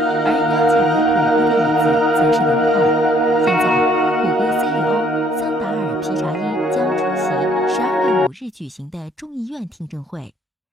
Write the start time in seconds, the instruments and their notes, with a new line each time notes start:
Already playing: ambient pad D#4 A#4 F5 F#5
3.47 pedal steel guitar F#4
4.63 ambient pad F#4, pedal steel guitar A#4
4.79 ambient pad C#5
5.48 ambient pad G#5
6.13 ambient pad A#5
6.35 pedal steel guitar G#4
6.92 pedal steel guitar F#4
8.08 pedal steel guitar A#4